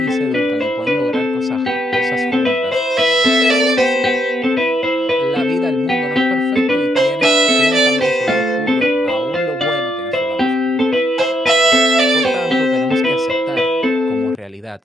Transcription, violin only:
2.73 C5
2.97 E5
3.51 D5
3.77 C5
6.96 C5
7.23 E5
7.74 D5
8.00 C5
11.18 C5
11.47 E5
11.99 D5
12.24 C5

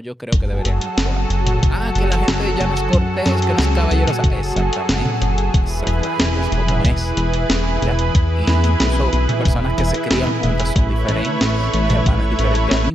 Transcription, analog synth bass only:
0.32 F#1
0.65 F#1
0.98 F#1
1.30 F#1
1.63 F#1
1.96 F#1
2.28 F#1
2.61 F#1
2.93 F#2
3.26 F#2
3.59 C#2
3.91 C#2
4.24 F#1
4.56 F#1
4.89 F#1
5.22 F#1
5.54 E1
5.87 E1
6.20 E1
6.52 E1
6.84 E1
7.17 E1
7.50 E1
7.82 E1
8.15 E2
8.47 E2
8.80 B1
9.13 B1
9.45 E1
9.78 E1
10.11 E1
10.43 E1
10.76 A1
11.08 A1
11.41 A1
11.74 A1
12.06 A1
12.39 A1
12.71 A1

